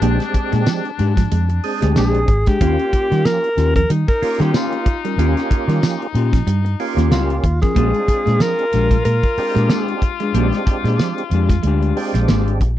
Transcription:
Already playing: D4
0.01 A#1 G#3 A#3 C4 D4 G4, closed hi-hat
0.19 muted clean electric guitar stroke, snare, closed hi-hat
0.33 muted clean electric guitar stroke, muted fingered electric bass stroke, kick, closed hi-hat
0.51 A#2 G#3 D4 G#4, snare, closed hi-hat
0.66 F3, muted clean electric guitar stroke, snare, tambourine
0.84 muted clean electric guitar stroke, closed hi-hat
0.98 G#2 G#3 D4 G4, muted clean electric guitar stroke, closed hi-hat
1.16 F3, muted clean electric guitar stroke, kick, snare, closed hi-hat
1.30 F2 G#3, muted clean electric guitar stroke, closed hi-hat
1.49 muted clean electric guitar stroke, closed hi-hat
1.64 G#3 C4 D4 G#4, open hi-hat
1.82 D2 G#3 D4 G4, snare, closed hi-hat
1.96 A#1 G#3 A#3 D4 G4 G#4, snare, tambourine
2.15 muted clean electric guitar stroke, closed hi-hat
2.28 G#1, muted clean electric guitar stroke, kick, closed hi-hat
2.46 G#3 D4 G4 G#4, kick, snare, closed hi-hat
2.61 D#2 A#3 C#4 F4 G4, kick, closed hi-hat
2.79 muted clean electric guitar stroke, closed hi-hat
2.93 muted fingered electric bass stroke, muted clean electric guitar stroke, kick, closed hi-hat
3.11 D#3 G3 C#4 F4 A#4, snare, closed hi-hat
3.25 F3 A#4, snare, tambourine
3.44 muted clean electric guitar stroke, closed hi-hat
3.57 D#2 C#4 F4 G4, muted clean electric guitar stroke, snare, closed hi-hat
3.76 F3 A#4, muted clean electric guitar stroke, kick, closed hi-hat
3.90 D#3 G3 D#4, muted clean electric guitar stroke, closed hi-hat
4.07 A#4, muted clean electric guitar stroke, kick, closed hi-hat
4.22 A#3 C#4 F4 G4, muted fingered electric bass stroke, open hi-hat
4.40 D#3 G3 C#4 F4 G4, snare, closed hi-hat
4.54 A#3 C#4 F4 G4, snare, tambourine
4.72 muted clean electric guitar stroke, closed hi-hat
4.86 muted clean electric guitar stroke, kick, closed hi-hat
5.05 G3 C#4 F4 A#4, closed hi-hat
5.18 D#2 A#3 C#4 F4 G4, closed hi-hat
5.37 muted clean electric guitar stroke, snare, closed hi-hat
5.51 muted clean electric guitar stroke, muted fingered electric bass stroke, kick, closed hi-hat
5.68 D#3 G3 C#4 F4 A#4, snare, closed hi-hat
5.82 F3, muted clean electric guitar stroke, snare, tambourine
6.01 muted clean electric guitar stroke, closed hi-hat
6.15 A#2 C#4 F4 G4, muted clean electric guitar stroke, closed hi-hat
6.33 F3, muted clean electric guitar stroke, kick, snare, closed hi-hat
6.47 G2 G3, muted clean electric guitar stroke, closed hi-hat
6.65 muted clean electric guitar stroke, closed hi-hat
6.80 A#3 C#4 F4 G4, open hi-hat
6.97 D#2 A#3 C#4 F4 G4, snare, closed hi-hat
7.11 C#2 G3 C#4 F4 G4, snare, tambourine
7.30 muted clean electric guitar stroke, closed hi-hat
7.44 D#2, muted clean electric guitar stroke, kick, closed hi-hat
7.62 F3 C#4 F4 G#4 A#4, kick, snare, closed hi-hat
7.75 A#1 G#3 A#3 C4 D4 F4 G4 G#4, kick, closed hi-hat
7.94 muted clean electric guitar stroke, closed hi-hat
8.08 muted fingered electric bass stroke, muted clean electric guitar stroke, kick, closed hi-hat
8.26 A#2 G#3 D4 G#4, snare, closed hi-hat
8.40 F3 A#4, snare, tambourine
8.59 muted clean electric guitar stroke, closed hi-hat
8.73 A#1 G#3 D4 G4, muted clean electric guitar stroke, snare, closed hi-hat
8.91 F3, muted clean electric guitar stroke, kick, closed hi-hat
9.05 A#2 G#3 A#4, muted clean electric guitar stroke, closed hi-hat
9.23 muted clean electric guitar stroke, kick, closed hi-hat
9.38 G#3 C4 D4 G4, muted fingered electric bass stroke, open hi-hat
9.55 A#2 G#3 D4 G4, snare, closed hi-hat
9.69 G#3 A#3 D4 G4, snare, tambourine
9.88 muted clean electric guitar stroke, closed hi-hat
10.02 muted clean electric guitar stroke, kick, closed hi-hat
10.20 G#3 D4 G#4, closed hi-hat
10.34 A#1 G#3 A#3 C4 D4 G4, closed hi-hat
10.53 muted clean electric guitar stroke, snare, closed hi-hat
10.67 muted fingered electric bass stroke, muted clean electric guitar stroke, kick, closed hi-hat
10.84 A#2 G#3 D4 G#4, snare, closed hi-hat
10.98 F3, muted clean electric guitar stroke, snare, tambourine
11.18 muted clean electric guitar stroke, closed hi-hat
11.31 F2 G#3 D4, muted clean electric guitar stroke, closed hi-hat
11.35 G4
11.49 F3, muted clean electric guitar stroke, kick, snare, closed hi-hat
11.63 D2 G#3, closed hi-hat
11.67 D4 G4
11.82 muted clean electric guitar stroke, closed hi-hat
11.97 G#3 C4 D4 G4, muted clean electric guitar stroke, open hi-hat
12.14 A#1 G#3, muted clean electric guitar stroke, snare, closed hi-hat
12.28 G#1 G#3 A#3 D4 G4, snare, tambourine
12.47 muted clean electric guitar stroke, closed hi-hat
12.61 A#1, muted clean electric guitar stroke, kick, closed hi-hat

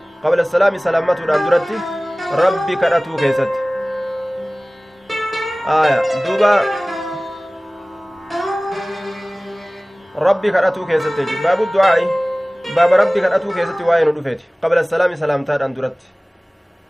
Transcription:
Already playing: C3 G3 E4
0.02 G2
0.64 C3
1.26 G3
1.34 G4
1.51 F4
1.62 F4
1.72 E4
1.89 G3
2.18 F4
2.39 G4
2.50 G2
2.82 A#4
3.13 C3
3.18 C5
3.75 G3
4.36 G3
4.98 G2
5.09 A4
5.33 A4
5.45 A#4
5.59 C3
5.83 C5
6.03 F5
6.10 E5
6.22 G3 C5
6.38 A#4
6.51 A4
6.61 G4
6.70 F4 G4
6.85 G3 E4
7.47 G2
8.10 C3
8.30 G4
8.71 G3
9.34 G3
9.95 G2
10.67 C3
11.00 A4
11.27 G3 A4
11.39 A#4
11.83 C5
11.91 G3
12.54 G2
12.64 A#4
12.77 C5
13.00 A4
13.16 C3
13.50 G#4
13.65 G4
13.79 G3

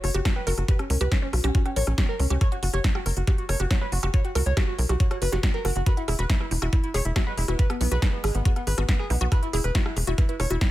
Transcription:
Already playing: sub drop
0.04 F#1 F#4 C#5, cross-stick, open hi-hat
0.14 F#1 F#4 G4, closed hi-hat
0.25 F#4, kick, cross-stick, snare, closed hi-hat
0.36 B4 G5
0.47 F#1 F#4 A#4, open hi-hat
0.58 F#1 F#4, cross-stick, closed hi-hat
0.68 G4 B4, kick, closed hi-hat
0.79 C#4, cross-stick, closed hi-hat
0.90 C#2 C#4 A#4, open hi-hat
1.01 C#2 G4 B4, closed hi-hat
1.12 C#4 C#5, kick, cross-stick, snare, closed hi-hat
1.22 C#4 C#5
1.33 B1 F#4, cross-stick, open hi-hat
1.44 B1 C#4 G4, closed hi-hat
1.55 C#4 F#4, kick, closed hi-hat
1.66 C#4 G5, cross-stick, closed hi-hat
1.76 A#1 A#4 C#5, open hi-hat
1.87 A#1 C#4, cross-stick, closed hi-hat
1.98 C#4 G4, kick, snare, closed hi-hat
2.09 A#4
2.19 C#2 C#4 A#4, cross-stick, open hi-hat
2.30 C#2 C#4 G4, closed hi-hat
2.41 C#5, kick, cross-stick, closed hi-hat
2.52 F#4 C#5, closed hi-hat
2.63 F#1 F#4, open hi-hat
2.73 F#1 G4 C#5, cross-stick, closed hi-hat
2.84 F#4, kick, snare, closed hi-hat
2.95 F#4 G5, cross-stick
3.06 F#1 A#4, open hi-hat
3.17 F#1 F#4, closed hi-hat
3.27 F#4 G4, kick, cross-stick, snare, closed hi-hat
3.38 F#4, closed hi-hat
3.49 F#1 A#4 C#5, cross-stick, open hi-hat
3.60 F#1 F#4 G4, closed hi-hat
3.71 F#4 C#5, kick, snare, closed hi-hat
3.81 B4 C#5, cross-stick
3.92 F#1 F#4, open hi-hat
4.03 F#1 F#4 G4, cross-stick, closed hi-hat
4.14 F#4 C#5, kick, closed hi-hat
4.25 F#4 G5, closed hi-hat
4.35 C#2 F#4 A#4, cross-stick, open hi-hat
4.46 C#2 C#5, closed hi-hat
4.57 F#4 G4, kick, cross-stick, snare, closed hi-hat
4.68 F#4
4.79 B1 A#4, open hi-hat
4.89 B1 F#4 G4, cross-stick, closed hi-hat
5.00 F#4 C#5, kick, closed hi-hat
5.11 F#4 C#5, cross-stick, closed hi-hat
5.22 F#1 F#4 B4, open hi-hat
5.32 F#1 F#4 G4, snare, closed hi-hat
5.43 F#4, kick, cross-stick, snare, closed hi-hat
5.54 A#4 G5
5.65 F#1 F#4 A#4, cross-stick, open hi-hat
5.76 F#1 F#4, closed hi-hat
5.86 F#4 B4, kick, cross-stick, closed hi-hat
5.97 E4 F#5, closed hi-hat
6.08 E1 E4 G#4, cross-stick, open hi-hat
6.19 E1 F#4 B4, closed hi-hat
6.30 E4 B4, kick, snare, closed hi-hat
6.40 E4 B4, cross-stick
6.51 E1 E4, open hi-hat
6.62 E1 E4 F#4, cross-stick, closed hi-hat
6.73 E4, kick, snare, closed hi-hat
6.84 E4, closed hi-hat
6.94 E1 G#4 C#5, cross-stick, open hi-hat
7.05 E1 E4, closed hi-hat
7.16 E4 F#4, kick, cross-stick, snare, closed hi-hat
7.27 G#3 B4 F#5
7.37 E1 G#3 E4 G#4, open hi-hat
7.48 E1 B3 E4 F#4, cross-stick, closed hi-hat
7.59 B4, kick, closed hi-hat
7.70 B3 B4, cross-stick, closed hi-hat
7.81 B1 B3 E4, open hi-hat
7.91 B1 G#3 F#4 B4, closed hi-hat
8.02 B3 E4, kick, cross-stick, snare, closed hi-hat
8.13 B3
8.24 G#1 G#4, cross-stick, open hi-hat
8.35 G#1 B3, closed hi-hat
8.45 B3 F#4, kick, closed hi-hat
8.56 B3 F#5, cross-stick, closed hi-hat
8.67 G#1 G#4 B4, open hi-hat
8.78 G#1 B3 F#4, cross-stick, closed hi-hat
8.89 B3 B4, kick, snare, closed hi-hat
8.99 G#4 B4
9.10 B1 B3 E4, cross-stick, open hi-hat
9.21 B1 B3 F#4, closed hi-hat
9.32 E4 B4, kick, cross-stick, closed hi-hat
9.43 E4, closed hi-hat
9.53 E1 E4 G#4, open hi-hat
9.64 E1 B4, cross-stick, closed hi-hat
9.75 E4 F#4, kick, snare, closed hi-hat
9.86 E4 F#5, cross-stick
9.97 E1 G#4, open hi-hat
10.07 E1 E4 F#4, closed hi-hat
10.18 E4 B4, kick, cross-stick, snare, closed hi-hat
10.29 E4 B4, closed hi-hat
10.40 E1 E4 C#5, cross-stick, open hi-hat
10.50 E1 E4 F#4, closed hi-hat
10.61 E4, kick, snare, closed hi-hat

